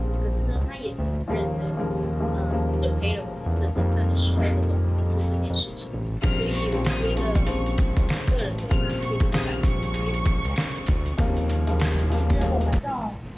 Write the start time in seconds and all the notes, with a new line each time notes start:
Already playing: A#1 C#3 F3 G3 C4
0.55 C#2
0.98 D2
1.28 D#2 C#3 F3 G3 A#3
1.77 D#2 C#3 F3 G3 A#3
2.20 D#2 C#3 F3 G3 A#3
2.51 D#2 C#3 F3 G3 A#3
3.02 F2
3.45 E2
3.75 F2 C3 D#3 G3 A#3
4.36 F2 C3 D#3 G3 A#3
5.50 F2
5.93 A1
6.22 A#1 C#3 F3 G3 C4 F6, kick, closed hi-hat, crash
6.42 closed hi-hat
6.54 C#6, closed hi-hat
6.72 C#3 F3 G3 C4, closed hi-hat
6.85 D#6, snare, closed hi-hat
7.03 F6, closed hi-hat
7.15 C#3 F3 G3 C4 C#6, closed hi-hat
7.35 kick, closed hi-hat
7.46 C#3 F3 G3 C4, closed hi-hat
7.66 closed hi-hat
7.78 kick, closed hi-hat
7.97 C#2, kick, closed hi-hat
8.09 snare, closed hi-hat
8.28 kick, closed hi-hat
8.39 A1, closed hi-hat
8.58 closed hi-hat
8.69 A#1 C#3 F3 G3 C4 F6, kick, closed hi-hat
8.90 snare, closed hi-hat
9.01 C#6, closed hi-hat
9.20 kick, closed hi-hat
9.32 C#3 F3 G3 C4 D#6, snare, closed hi-hat
9.50 F6, closed hi-hat
9.63 C#6, kick, closed hi-hat
9.83 closed hi-hat
9.94 closed hi-hat
10.14 closed hi-hat
10.25 kick, closed hi-hat
10.45 C#2, closed hi-hat
10.56 snare, closed hi-hat
10.76 closed hi-hat
10.86 D2, kick, closed hi-hat
11.06 closed hi-hat
11.17 D#2 C#3 F3 G3 A#3, kick, closed hi-hat
11.37 closed hi-hat
11.49 closed hi-hat
11.67 D#2 C#3 F3 G3 A#3, closed hi-hat
11.80 snare, closed hi-hat
11.98 closed hi-hat
12.10 D#2 C#3 F3 G3 A#3, closed hi-hat
12.30 kick, closed hi-hat
12.40 D#2 C#3 F3 G3 A#3, closed hi-hat
12.61 closed hi-hat
12.73 kick, closed hi-hat